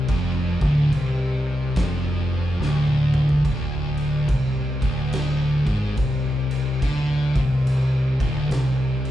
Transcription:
0.08 fingered electric bass F1, distorted electric guitar F2, kick, crash
0.61 fingered electric bass D1, distorted electric guitar D2, kick
0.91 fingered electric bass C2, distorted electric guitar C3, crash
1.76 fingered electric bass F1, distorted electric guitar F2, kick, snare, crash
2.60 fingered electric bass D1, distorted electric guitar D2, snare
2.87 high tom
3.14 mid tom
3.29 floor tom
3.44 fingered electric bass D1, distorted electric guitar D2, kick, crash
3.97 crash
4.28 fingered electric bass C2, distorted electric guitar C3, kick, crash
4.81 fingered electric bass D1, distorted electric guitar D2, kick, crash
5.13 snare, crash
5.66 fingered electric bass G#1, distorted electric guitar G#2, kick, crash
5.97 fingered electric bass C2, distorted electric guitar C3, kick, crash
6.51 crash
6.81 fingered electric bass D2, distorted electric guitar D3, kick, crash
7.35 fingered electric bass C2, distorted electric guitar C3, kick, crash
7.67 crash
8.20 fingered electric bass D1, distorted electric guitar D2, kick, crash
8.50 fingered electric bass C2, distorted electric guitar C3, snare, crash
9.05 crash

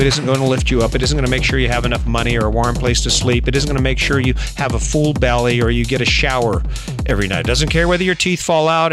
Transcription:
0.00 analog synth bass F1, closed hi-hat, mid tom
0.12 snare, clap, closed hi-hat, ride
0.23 mid tom
0.35 snare, closed hi-hat, open hi-hat, ride
0.46 closed hi-hat, mid tom
0.58 kick, closed hi-hat
0.69 snare, mid tom
0.80 analog synth bass G1, closed hi-hat, open hi-hat
0.92 analog synth bass G1, closed hi-hat, mid tom
1.03 kick, snare, closed hi-hat
1.15 snare, mid tom
1.26 analog synth bass G1, closed hi-hat, open hi-hat
1.38 analog synth bass G1, closed hi-hat, mid tom
1.49 kick, closed hi-hat
1.61 snare, mid tom
1.72 analog synth bass G1, closed hi-hat, open hi-hat
1.84 analog synth bass G1, snare, closed hi-hat, mid tom
1.95 kick, snare, closed hi-hat
2.07 mid tom
2.18 analog synth bass F1, closed hi-hat, open hi-hat
2.30 analog synth bass F1, closed hi-hat, mid tom
2.41 kick, closed hi-hat
2.52 mid tom
2.64 analog synth bass G1, open hi-hat
2.75 analog synth bass G1, closed hi-hat, mid tom
2.87 kick, closed hi-hat
2.98 mid tom
3.09 analog synth bass G1, open hi-hat
3.21 analog synth bass G2, closed hi-hat, mid tom
3.32 kick, closed hi-hat
3.44 mid tom
3.55 analog synth bass G1, open hi-hat
3.67 analog synth bass G1, closed hi-hat, mid tom
3.78 kick, closed hi-hat
3.90 mid tom
4.01 analog synth bass G1, open hi-hat
4.13 analog synth bass G2, closed hi-hat, mid tom
4.24 kick, closed hi-hat
4.36 mid tom
4.47 open hi-hat
4.58 closed hi-hat, mid tom
4.70 kick, closed hi-hat
4.81 mid tom
4.93 open hi-hat
5.04 closed hi-hat, mid tom
5.16 kick, closed hi-hat
5.27 mid tom
5.38 open hi-hat
5.50 closed hi-hat, mid tom
5.61 kick, closed hi-hat
5.73 mid tom
5.84 open hi-hat
5.96 closed hi-hat, mid tom
6.07 kick, closed hi-hat
6.19 mid tom
6.30 open hi-hat
6.42 closed hi-hat, mid tom
6.53 kick, closed hi-hat
6.65 mid tom
6.76 open hi-hat
6.88 closed hi-hat, mid tom
6.99 kick, closed hi-hat
7.10 mid tom
7.22 open hi-hat
7.33 closed hi-hat, mid tom
7.45 kick, closed hi-hat
7.56 mid tom
7.67 kick, crash

